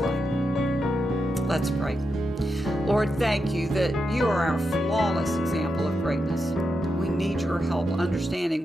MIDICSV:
0, 0, Header, 1, 4, 480
1, 0, Start_track
1, 0, Tempo, 521286
1, 45, Time_signature, 4, 2, 24, 8
1, 7685, End_track
2, 0, Start_track
2, 0, Title_t, "Grand piano"
2, 0, Program_c, 0, 0
2, 0, Control_c, 0, 64, 127
2, 28, Note_on_c, 0, 73, 107
2, 37, Note_on_c, 0, 51, 52
2, 44, Note_on_c, 0, 59, 52
2, 48, Note_on_c, 0, 61, 80
2, 57, Control_c, 0, 64, 0
2, 239, Control_c, 0, 64, 127
2, 360, Note_off_c, 0, 51, 0
2, 364, Note_off_c, 0, 59, 0
2, 494, Note_off_c, 0, 61, 0
2, 496, Note_off_c, 0, 73, 0
2, 510, Note_on_c, 0, 73, 96
2, 530, Note_on_c, 0, 61, 77
2, 751, Note_off_c, 0, 61, 0
2, 753, Note_on_c, 0, 70, 81
2, 761, Note_on_c, 0, 51, 46
2, 765, Note_off_c, 0, 73, 0
2, 765, Note_on_c, 0, 59, 42
2, 767, Note_on_c, 0, 61, 56
2, 771, Note_on_c, 0, 58, 57
2, 979, Note_off_c, 0, 51, 0
2, 981, Note_off_c, 0, 59, 0
2, 982, Note_off_c, 0, 61, 0
2, 1442, Note_off_c, 0, 70, 0
2, 1451, Note_off_c, 0, 58, 0
2, 1738, Control_c, 0, 64, 0
2, 1891, Control_c, 0, 64, 127
2, 2438, Note_on_c, 0, 51, 57
2, 2443, Note_on_c, 0, 53, 56
2, 2449, Note_on_c, 0, 61, 62
2, 3628, Note_on_c, 0, 68, 80
2, 3648, Note_on_c, 0, 56, 59
2, 3844, Note_off_c, 0, 51, 0
2, 3847, Note_off_c, 0, 53, 0
2, 3850, Note_off_c, 0, 61, 0
2, 3870, Note_off_c, 0, 56, 0
2, 3871, Note_on_c, 0, 71, 92
2, 3884, Note_off_c, 0, 68, 0
2, 3890, Note_on_c, 0, 59, 72
2, 3898, Control_c, 0, 64, 0
2, 4079, Control_c, 0, 64, 127
2, 4334, Note_off_c, 0, 59, 0
2, 4349, Note_on_c, 0, 73, 107
2, 4369, Note_on_c, 0, 61, 81
2, 4372, Note_off_c, 0, 71, 0
2, 4590, Note_off_c, 0, 61, 0
2, 4590, Note_on_c, 0, 76, 98
2, 4596, Note_on_c, 0, 54, 58
2, 4602, Note_on_c, 0, 56, 52
2, 4604, Note_off_c, 0, 73, 0
2, 4607, Note_on_c, 0, 61, 65
2, 4609, Note_on_c, 0, 64, 71
2, 5280, Note_off_c, 0, 76, 0
2, 5290, Note_off_c, 0, 64, 0
2, 6025, Note_off_c, 0, 54, 0
2, 6031, Note_off_c, 0, 56, 0
2, 6036, Note_off_c, 0, 61, 0
2, 6038, Note_on_c, 0, 54, 54
2, 6044, Note_on_c, 0, 56, 47
2, 6050, Note_on_c, 0, 61, 58
2, 6725, Note_off_c, 0, 54, 0
2, 6728, Note_off_c, 0, 56, 0
2, 6731, Note_off_c, 0, 61, 0
2, 7685, End_track
3, 0, Start_track
3, 0, Title_t, "Steel-string acoustic guitar"
3, 0, Program_c, 1, 25
3, 43, Note_on_c, 1, 47, 81
3, 48, Note_on_c, 1, 51, 74
3, 51, Note_on_c, 1, 59, 96
3, 56, Note_on_c, 1, 61, 79
3, 60, Note_on_c, 1, 66, 80
3, 271, Note_off_c, 1, 66, 0
3, 282, Note_on_c, 1, 66, 58
3, 284, Note_off_c, 1, 47, 0
3, 284, Note_off_c, 1, 61, 0
3, 287, Note_off_c, 1, 51, 0
3, 288, Note_off_c, 1, 59, 0
3, 295, Note_on_c, 1, 61, 55
3, 305, Note_on_c, 1, 59, 47
3, 522, Note_off_c, 1, 59, 0
3, 524, Note_off_c, 1, 66, 0
3, 525, Note_on_c, 1, 47, 69
3, 526, Note_off_c, 1, 61, 0
3, 530, Note_on_c, 1, 51, 66
3, 534, Note_on_c, 1, 59, 81
3, 537, Note_on_c, 1, 61, 86
3, 541, Note_on_c, 1, 66, 73
3, 751, Note_off_c, 1, 66, 0
3, 762, Note_on_c, 1, 66, 58
3, 764, Note_off_c, 1, 61, 0
3, 765, Note_off_c, 1, 47, 0
3, 768, Note_off_c, 1, 51, 0
3, 769, Note_off_c, 1, 59, 0
3, 775, Note_on_c, 1, 61, 55
3, 787, Note_on_c, 1, 59, 50
3, 997, Note_off_c, 1, 59, 0
3, 999, Note_on_c, 1, 51, 62
3, 1004, Note_off_c, 1, 66, 0
3, 1005, Note_off_c, 1, 61, 0
3, 1008, Note_on_c, 1, 59, 57
3, 1016, Note_on_c, 1, 61, 64
3, 1023, Note_on_c, 1, 66, 70
3, 1228, Note_off_c, 1, 66, 0
3, 1239, Note_on_c, 1, 66, 67
3, 1240, Note_off_c, 1, 61, 0
3, 1242, Note_off_c, 1, 51, 0
3, 1247, Note_off_c, 1, 59, 0
3, 1251, Note_on_c, 1, 61, 58
3, 1263, Note_on_c, 1, 59, 50
3, 1480, Note_off_c, 1, 59, 0
3, 1481, Note_on_c, 1, 47, 80
3, 1482, Note_off_c, 1, 66, 0
3, 1485, Note_off_c, 1, 61, 0
3, 1487, Note_on_c, 1, 51, 88
3, 1491, Note_on_c, 1, 59, 87
3, 1496, Note_on_c, 1, 61, 92
3, 1498, Note_on_c, 1, 66, 94
3, 1715, Note_off_c, 1, 66, 0
3, 1719, Note_on_c, 1, 68, 57
3, 1723, Note_off_c, 1, 47, 0
3, 1726, Note_off_c, 1, 51, 0
3, 1728, Note_off_c, 1, 59, 0
3, 1729, Note_off_c, 1, 61, 0
3, 1732, Note_on_c, 1, 63, 57
3, 1744, Note_on_c, 1, 56, 54
3, 1957, Note_off_c, 1, 56, 0
3, 1959, Note_on_c, 1, 49, 77
3, 1960, Note_off_c, 1, 63, 0
3, 1962, Note_off_c, 1, 68, 0
3, 1965, Note_on_c, 1, 53, 78
3, 1968, Note_on_c, 1, 56, 91
3, 1971, Note_on_c, 1, 63, 85
3, 1975, Note_on_c, 1, 68, 88
3, 2187, Note_off_c, 1, 68, 0
3, 2199, Note_on_c, 1, 68, 60
3, 2202, Note_off_c, 1, 49, 0
3, 2202, Note_off_c, 1, 63, 0
3, 2205, Note_off_c, 1, 53, 0
3, 2207, Note_off_c, 1, 56, 0
3, 2213, Note_on_c, 1, 63, 59
3, 2223, Note_on_c, 1, 56, 52
3, 2439, Note_off_c, 1, 56, 0
3, 2442, Note_off_c, 1, 68, 0
3, 2443, Note_on_c, 1, 49, 85
3, 2444, Note_off_c, 1, 63, 0
3, 2447, Note_on_c, 1, 53, 80
3, 2450, Note_on_c, 1, 56, 84
3, 2455, Note_on_c, 1, 63, 82
3, 2458, Note_on_c, 1, 68, 86
3, 2670, Note_off_c, 1, 68, 0
3, 2681, Note_off_c, 1, 63, 0
3, 2681, Note_on_c, 1, 68, 53
3, 2684, Note_off_c, 1, 49, 0
3, 2686, Note_off_c, 1, 53, 0
3, 2688, Note_off_c, 1, 56, 0
3, 2692, Note_on_c, 1, 63, 47
3, 2703, Note_on_c, 1, 56, 41
3, 2914, Note_off_c, 1, 56, 0
3, 2915, Note_on_c, 1, 53, 68
3, 2921, Note_off_c, 1, 63, 0
3, 2923, Note_off_c, 1, 68, 0
3, 2925, Note_on_c, 1, 56, 67
3, 2932, Note_on_c, 1, 63, 79
3, 2939, Note_on_c, 1, 68, 69
3, 3145, Note_off_c, 1, 68, 0
3, 3156, Note_on_c, 1, 68, 64
3, 3158, Note_off_c, 1, 63, 0
3, 3160, Note_off_c, 1, 53, 0
3, 3165, Note_off_c, 1, 56, 0
3, 3169, Note_on_c, 1, 63, 56
3, 3178, Note_on_c, 1, 56, 48
3, 3400, Note_off_c, 1, 68, 0
3, 3402, Note_off_c, 1, 56, 0
3, 3403, Note_on_c, 1, 49, 91
3, 3407, Note_off_c, 1, 63, 0
3, 3408, Note_on_c, 1, 53, 85
3, 3413, Note_on_c, 1, 56, 101
3, 3416, Note_on_c, 1, 63, 92
3, 3419, Note_on_c, 1, 68, 96
3, 3625, Note_off_c, 1, 68, 0
3, 3636, Note_on_c, 1, 68, 62
3, 3638, Note_off_c, 1, 63, 0
3, 3644, Note_off_c, 1, 49, 0
3, 3646, Note_off_c, 1, 53, 0
3, 3649, Note_off_c, 1, 56, 0
3, 3649, Note_on_c, 1, 63, 59
3, 3660, Note_on_c, 1, 56, 48
3, 3879, Note_on_c, 1, 52, 90
3, 3880, Note_off_c, 1, 56, 0
3, 3881, Note_off_c, 1, 68, 0
3, 3884, Note_on_c, 1, 59, 82
3, 3887, Note_off_c, 1, 63, 0
3, 3891, Note_on_c, 1, 61, 83
3, 3894, Note_on_c, 1, 68, 96
3, 4107, Note_off_c, 1, 68, 0
3, 4118, Note_on_c, 1, 68, 56
3, 4121, Note_off_c, 1, 61, 0
3, 4122, Note_off_c, 1, 52, 0
3, 4124, Note_off_c, 1, 59, 0
3, 4132, Note_on_c, 1, 61, 55
3, 4141, Note_on_c, 1, 59, 50
3, 4356, Note_off_c, 1, 59, 0
3, 4360, Note_off_c, 1, 61, 0
3, 4360, Note_on_c, 1, 52, 88
3, 4361, Note_off_c, 1, 68, 0
3, 4368, Note_on_c, 1, 59, 86
3, 4371, Note_on_c, 1, 61, 85
3, 4377, Note_on_c, 1, 68, 85
3, 4584, Note_off_c, 1, 68, 0
3, 4595, Note_on_c, 1, 68, 60
3, 4597, Note_off_c, 1, 61, 0
3, 4603, Note_off_c, 1, 52, 0
3, 4606, Note_off_c, 1, 59, 0
3, 4608, Note_on_c, 1, 61, 51
3, 4621, Note_on_c, 1, 59, 43
3, 4834, Note_off_c, 1, 59, 0
3, 4837, Note_on_c, 1, 52, 75
3, 4840, Note_off_c, 1, 68, 0
3, 4842, Note_off_c, 1, 61, 0
3, 4845, Note_on_c, 1, 59, 69
3, 4853, Note_on_c, 1, 61, 66
3, 4859, Note_on_c, 1, 68, 69
3, 5064, Note_off_c, 1, 68, 0
3, 5075, Note_on_c, 1, 68, 60
3, 5076, Note_off_c, 1, 61, 0
3, 5081, Note_off_c, 1, 52, 0
3, 5085, Note_off_c, 1, 59, 0
3, 5088, Note_on_c, 1, 61, 54
3, 5098, Note_on_c, 1, 59, 51
3, 5313, Note_off_c, 1, 59, 0
3, 5315, Note_on_c, 1, 52, 89
3, 5316, Note_off_c, 1, 61, 0
3, 5320, Note_off_c, 1, 68, 0
3, 5324, Note_on_c, 1, 59, 86
3, 5327, Note_on_c, 1, 61, 103
3, 5332, Note_on_c, 1, 68, 98
3, 5544, Note_off_c, 1, 68, 0
3, 5555, Note_on_c, 1, 68, 73
3, 5558, Note_off_c, 1, 61, 0
3, 5560, Note_off_c, 1, 52, 0
3, 5564, Note_off_c, 1, 59, 0
3, 5569, Note_on_c, 1, 61, 63
3, 5580, Note_on_c, 1, 59, 52
3, 5794, Note_off_c, 1, 59, 0
3, 5799, Note_off_c, 1, 68, 0
3, 5800, Note_off_c, 1, 61, 0
3, 5800, Note_on_c, 1, 52, 89
3, 5805, Note_on_c, 1, 59, 83
3, 5811, Note_on_c, 1, 61, 98
3, 5815, Note_on_c, 1, 68, 100
3, 6028, Note_off_c, 1, 68, 0
3, 6039, Note_on_c, 1, 68, 61
3, 6040, Note_off_c, 1, 61, 0
3, 6042, Note_off_c, 1, 52, 0
3, 6045, Note_off_c, 1, 59, 0
3, 6051, Note_on_c, 1, 61, 55
3, 6064, Note_on_c, 1, 59, 48
3, 6274, Note_off_c, 1, 59, 0
3, 6278, Note_on_c, 1, 52, 75
3, 6279, Note_off_c, 1, 61, 0
3, 6281, Note_off_c, 1, 68, 0
3, 6285, Note_on_c, 1, 59, 86
3, 6290, Note_on_c, 1, 61, 75
3, 6294, Note_on_c, 1, 68, 85
3, 6500, Note_off_c, 1, 68, 0
3, 6511, Note_on_c, 1, 68, 62
3, 6515, Note_off_c, 1, 61, 0
3, 6521, Note_off_c, 1, 52, 0
3, 6524, Note_off_c, 1, 59, 0
3, 6526, Note_on_c, 1, 61, 54
3, 6536, Note_on_c, 1, 59, 46
3, 6751, Note_off_c, 1, 59, 0
3, 6755, Note_on_c, 1, 52, 67
3, 6757, Note_off_c, 1, 68, 0
3, 6759, Note_off_c, 1, 61, 0
3, 6762, Note_on_c, 1, 59, 69
3, 6770, Note_on_c, 1, 61, 74
3, 6777, Note_on_c, 1, 68, 76
3, 6983, Note_off_c, 1, 68, 0
3, 6994, Note_on_c, 1, 68, 53
3, 6996, Note_off_c, 1, 61, 0
3, 6999, Note_off_c, 1, 52, 0
3, 7003, Note_off_c, 1, 59, 0
3, 7007, Note_on_c, 1, 61, 54
3, 7018, Note_on_c, 1, 59, 50
3, 7230, Note_off_c, 1, 59, 0
3, 7233, Note_on_c, 1, 52, 80
3, 7236, Note_off_c, 1, 61, 0
3, 7238, Note_off_c, 1, 68, 0
3, 7241, Note_on_c, 1, 59, 88
3, 7247, Note_on_c, 1, 61, 93
3, 7251, Note_on_c, 1, 68, 100
3, 7463, Note_off_c, 1, 68, 0
3, 7474, Note_on_c, 1, 68, 62
3, 7477, Note_off_c, 1, 61, 0
3, 7478, Note_off_c, 1, 52, 0
3, 7482, Note_off_c, 1, 59, 0
3, 7488, Note_on_c, 1, 61, 59
3, 7498, Note_on_c, 1, 59, 50
3, 7685, Note_off_c, 1, 59, 0
3, 7685, Note_off_c, 1, 61, 0
3, 7685, Note_off_c, 1, 68, 0
3, 7685, End_track
4, 0, Start_track
4, 0, Title_t, "Picked electric bass"
4, 0, Program_c, 2, 34
4, 44, Note_on_c, 2, 35, 96
4, 241, Note_off_c, 2, 35, 0
4, 286, Note_on_c, 2, 35, 88
4, 483, Note_off_c, 2, 35, 0
4, 524, Note_on_c, 2, 35, 91
4, 722, Note_off_c, 2, 35, 0
4, 767, Note_on_c, 2, 35, 88
4, 963, Note_off_c, 2, 35, 0
4, 1008, Note_on_c, 2, 35, 104
4, 1204, Note_off_c, 2, 35, 0
4, 1245, Note_on_c, 2, 35, 105
4, 1485, Note_off_c, 2, 35, 0
4, 1485, Note_on_c, 2, 37, 89
4, 1682, Note_off_c, 2, 37, 0
4, 1723, Note_on_c, 2, 37, 96
4, 2118, Note_off_c, 2, 37, 0
4, 2203, Note_on_c, 2, 37, 104
4, 2401, Note_off_c, 2, 37, 0
4, 2444, Note_on_c, 2, 37, 91
4, 2641, Note_off_c, 2, 37, 0
4, 2680, Note_on_c, 2, 37, 94
4, 2879, Note_off_c, 2, 37, 0
4, 2922, Note_on_c, 2, 37, 94
4, 3120, Note_off_c, 2, 37, 0
4, 3164, Note_on_c, 2, 37, 104
4, 3361, Note_off_c, 2, 37, 0
4, 3406, Note_on_c, 2, 37, 96
4, 3602, Note_off_c, 2, 37, 0
4, 3644, Note_on_c, 2, 37, 94
4, 3841, Note_off_c, 2, 37, 0
4, 3884, Note_on_c, 2, 40, 100
4, 4081, Note_off_c, 2, 40, 0
4, 4124, Note_on_c, 2, 40, 99
4, 4321, Note_off_c, 2, 40, 0
4, 4364, Note_on_c, 2, 40, 94
4, 4561, Note_off_c, 2, 40, 0
4, 4604, Note_on_c, 2, 40, 100
4, 4801, Note_off_c, 2, 40, 0
4, 4844, Note_on_c, 2, 40, 97
4, 5041, Note_off_c, 2, 40, 0
4, 5084, Note_on_c, 2, 40, 105
4, 5324, Note_off_c, 2, 40, 0
4, 5324, Note_on_c, 2, 42, 94
4, 5521, Note_off_c, 2, 42, 0
4, 5563, Note_on_c, 2, 39, 87
4, 5760, Note_off_c, 2, 39, 0
4, 5803, Note_on_c, 2, 40, 112
4, 6000, Note_off_c, 2, 40, 0
4, 6039, Note_on_c, 2, 40, 107
4, 6238, Note_off_c, 2, 40, 0
4, 6280, Note_on_c, 2, 40, 98
4, 6478, Note_off_c, 2, 40, 0
4, 6521, Note_on_c, 2, 40, 89
4, 6719, Note_off_c, 2, 40, 0
4, 6762, Note_on_c, 2, 40, 94
4, 6959, Note_off_c, 2, 40, 0
4, 7006, Note_on_c, 2, 40, 98
4, 7240, Note_off_c, 2, 40, 0
4, 7240, Note_on_c, 2, 42, 88
4, 7479, Note_on_c, 2, 34, 98
4, 7493, Note_off_c, 2, 42, 0
4, 7678, Note_off_c, 2, 34, 0
4, 7685, End_track
0, 0, End_of_file